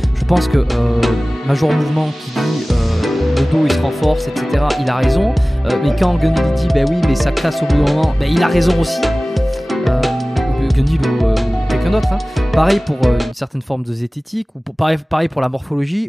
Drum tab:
CC |----------------|x---------------|----------------|----------------|
HH |xxx-x-x---------|x-x-x-x-xxx-xxx-|x-x-x-x-xxx-xxx-|x-x-x-x-xxx-xxx-|
SD |----o-o---------|----o-o----ro---|-----------ro--o|----o-o----ro---|
BD |o--o------------|o-------o--o--o-|o-------o-oo--o-|o-------o--o--o-|

CC |----------------|
HH |xxx-x-x-xxx-xxx-|
SD |----o------ro--o|
BD |o--o----o-oo--o-|